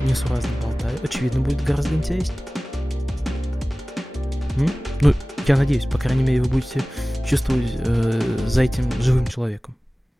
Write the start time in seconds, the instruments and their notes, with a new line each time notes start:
Already playing: sub bass C2, fm electric piano A#3 D4 F4 G4 D5, ambient pad A4 A#4 D5 F5, downlifter
0.09 closed hi-hat, cabasa
0.18 cabasa
0.26 kick, snare, closed hi-hat, cabasa
0.35 cabasa
0.43 fm electric piano A#3 D4 F4 G4 C5, snare, closed hi-hat, cabasa
0.53 snare
0.62 closed hi-hat
0.71 cross-stick, cabasa
0.79 sub bass G1, kick, closed hi-hat, cabasa
0.88 snare
0.97 cross-stick, closed hi-hat
1.06 cross-stick, snare, closed hi-hat, cabasa
1.15 snare, closed hi-hat, cabasa
1.30 sub bass C2, fm electric piano A#3 D4 F4 G4 D5, closed hi-hat, cabasa
1.50 closed hi-hat, cabasa
1.59 snare, cabasa
1.68 kick, snare, closed hi-hat, cabasa
1.76 closed hi-hat, cabasa
1.84 fm electric piano A#3 D4 F4 G4 C5, snare, closed hi-hat, cabasa
2.03 sub bass A1, closed hi-hat
2.12 cabasa
2.20 sub bass G1, ambient pad G5, kick, closed hi-hat, cabasa
2.29 snare
2.38 cross-stick, closed hi-hat
2.47 cross-stick, snare, closed hi-hat, cabasa
2.55 snare, closed hi-hat, cabasa
2.65 snare
2.72 sub bass C2, fm electric piano A#3 D4 F4 G4 D5, snare, closed hi-hat, cabasa
2.91 closed hi-hat, cabasa
3.00 cabasa
3.08 kick, snare, closed hi-hat, cabasa
3.17 cabasa
3.25 fm electric piano A#3 D4 F4 G4 C5, snare, closed hi-hat, cabasa
3.35 snare
3.44 closed hi-hat
3.53 cross-stick, cabasa
3.61 sub bass G1, kick, closed hi-hat, cabasa
3.71 snare
3.79 cross-stick, closed hi-hat
3.88 cross-stick, snare, closed hi-hat, cabasa
3.97 snare, closed hi-hat, cabasa
4.13 sub bass C2, fm electric piano A#3 D4 F4 G4 D5, closed hi-hat, cabasa
4.23 closed hi-hat
4.32 closed hi-hat, cabasa
4.41 snare, cabasa
4.50 kick, snare, closed hi-hat, cabasa
4.59 closed hi-hat, cabasa
4.66 fm electric piano A3 C4 E4 F4 A4, snare, closed hi-hat, cabasa
4.85 sub bass F1, ambient pad C5 E5, snare, closed hi-hat
4.94 sub bass A1, cabasa
5.03 sub bass F1, kick, closed hi-hat, cabasa
5.12 snare
5.20 cross-stick, closed hi-hat
5.29 cross-stick, snare, closed hi-hat, cabasa
5.38 snare, closed hi-hat, cabasa
5.47 snare
5.55 sub bass A1, fm electric piano A3 C4 E4 F4 C5, snare, closed hi-hat, cabasa
5.73 closed hi-hat, cabasa
5.82 cabasa
5.91 kick, snare, closed hi-hat, cabasa
6.00 cabasa
6.08 fm electric piano A3 C4 E4 F4 A4, snare, closed hi-hat, cabasa
6.18 snare
6.26 closed hi-hat
6.35 cross-stick, cabasa
6.44 sub bass F1, kick, closed hi-hat, cabasa
6.53 snare
6.62 cross-stick, closed hi-hat
6.71 cross-stick, snare, closed hi-hat, cabasa
6.79 snare, closed hi-hat, cabasa
6.96 sub bass A1, fm electric piano A3 C4 E4 F4 C5, closed hi-hat, cabasa
7.15 closed hi-hat, cabasa
7.24 snare, cabasa
7.32 kick, snare, closed hi-hat, cabasa
7.41 closed hi-hat, cabasa
7.48 fm electric piano A3 D4 E4 G4 A4, snare, closed hi-hat, cabasa
7.68 sub bass D1, closed hi-hat
7.76 cabasa
7.85 sub bass D1, kick, closed hi-hat, cabasa
7.94 snare
8.03 cross-stick, closed hi-hat
8.12 cross-stick, snare, closed hi-hat, cabasa
8.21 snare, closed hi-hat, cabasa
8.30 snare
8.37 sub bass G1, fm electric piano A3 D4 E4 G4 C5, snare, closed hi-hat, cabasa
8.56 closed hi-hat, cabasa
8.65 cabasa
8.73 kick, snare, closed hi-hat, cabasa
8.82 cabasa
8.90 fm electric piano A3 D4 E4 G4 A4, snare, closed hi-hat, cabasa
9.00 snare
9.08 closed hi-hat
9.17 cross-stick, cabasa
9.26 sub bass D1, kick, closed hi-hat, cabasa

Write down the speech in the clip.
несуразно болтаю, очевидно, будет гораздо интереснее. М? Ну, я надеюсь, по крайней мере, вы будете чувствовать э, за этим живым человеком.